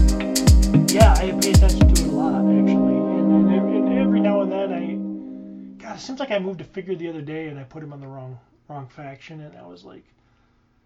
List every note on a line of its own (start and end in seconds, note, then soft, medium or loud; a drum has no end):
0.00 1.77 G3 medium
0.00 1.77 C4 medium
0.00 1.77 D#4 medium
0.08 maracas soft
0.20 closed hi-hat medium
0.36 maracas medium
0.47 kick loud
0.47 maracas medium
0.63 maracas soft
0.74 0.83 D#3 medium
0.74 0.83 G3 medium
0.74 0.83 C4 medium
0.74 0.83 D#4 medium
0.74 closed hi-hat medium
0.88 maracas medium
1.00 kick loud
1.00 maracas medium
1.15 maracas soft
1.27 closed hi-hat medium
1.42 closed hi-hat soft
1.42 maracas medium
1.54 kick loud
1.54 maracas medium
1.69 maracas soft
1.81 6.31 D#3 medium
1.81 6.31 G3 medium
1.81 6.31 C4 medium
1.81 6.31 D#4 medium
1.81 kick loud
1.96 maracas medium